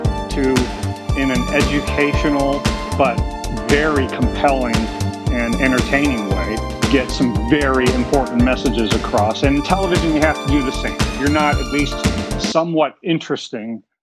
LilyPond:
<<
  \new Staff \with { instrumentName = "Violin section" } { \time 4/4 \key g \minor \tempo 4 = 115 <d'' a''>8 <f'' a''>4. <a'' d'''>4. <a'' c'''>8~ | <a'' c'''>4 <a'' c'''>8 <f'' a''>2 r8 | <d'' a''>8 <f'' a''>4. <a'' d'''>2 | <g'' c'''>4 <g'' c'''>8 <g'' bes''>2 r8 |
<d'' a''>8 <f'' a''>4. <a'' d'''>4. <a'' d'''>8~ | <a'' d'''>4 <a'' ees'''>8 <d''' f'''>2 r8 | }
  \new Staff \with { instrumentName = "Tine electric piano" } { \time 4/4 \key g \minor <g, a d' g' d''>2~ <g, a d' g' d''>8. <g, a d' g' d''>8. <a d' g' c''>8 | <a d' f' d''>2~ <a d' f' d''>8. <a d' f' d''>8. <g, a d' f' c''>8 | <g, a d' g' d''>2~ <g, a d' g' d''>8. <g, a d' g' d''>8. <a d' g' c''>8 | <c bes ees' g' c''>2~ <c bes ees' g' c''>8. <c bes ees' g' c''>8. <bes ees' g' bes'>8 |
<g, a d' g' d''>2~ <g, a d' g' d''>8. <g, a d' g' d''>8. <a d' g' c''>8 | <a d' f' d''>2~ <a d' f' d''>8. <a d' f' d''>8. <g, a d' f' c''>8 | }
  \new Staff \with { instrumentName = "Analog synth bass" } { \clef bass \time 4/4 \key g \minor g,,8 g,,8 g,,8 g,8 g,,8 g,,8 g,,8 d,8 | f,,8 f,,8 f,,8 f,8 f,,8 f,,8 f,,8 f,8 | g,,8 g,,8 g,,8 g,8 g,,8 g,,8 g,,8 d,8 | c,8 c,8 c,8 g,,8 c,8 c,8 c,8 g,,8 |
g,,8 g,,8 g,,8 g,8 g,,8 g,,8 g,,8 d,8 | f,,8 f,,8 f,,8 f,8 f,,8 f,,8 f,8 f,,8 | }
  \new DrumStaff \with { instrumentName = "Drums" } \drummode { \time 4/4 <hh bd>16 hh16 hh16 hh16 <hc hh bd sn>16 hh16 hh16 hh16 <hh bd>16 hh16 <cgho hh>16 hh16 <hc hh bd sn>16 hh16 hh16 hh16 | <hh bd>16 hh16 hh16 <hh sn>16 <hc hh bd sn>16 hh16 hh16 <cgho hh>16 <hh bd>16 hh16 hh16 hh16 <hc hh bd sn>16 hh16 hh16 hh16 | <hh bd>16 hh16 hh16 hh16 <hc hh bd sn>16 hh16 hh16 hh16 <hh bd>16 hh16 <cgho hh>16 hh16 <hc hh bd sn>16 hh16 hh16 hh16 | <hh bd>16 hh16 hh16 <hh sn>16 <hc hh bd sn>16 hh16 hh16 <cgho hh>16 <hh bd>16 hh16 hh16 hh16 <hc hh bd sn>16 hh16 hh16 hh16 |
<hh bd>16 hh16 hh16 hh16 <hc hh bd sn>16 hh16 hh16 hh16 <hh bd>16 hh16 <cgho hh>16 hh16 <hc hh bd sn>16 hh16 hh16 hh16 | <hh bd>16 hh16 hh16 <hh sn>16 <hc hh bd sn>16 hh16 hh16 <cgho hh>16 <hh bd>16 hh16 hh16 hh16 <hc cgho hh bd sn>16 <hh sn>16 hh16 <hh sn>16 | }
>>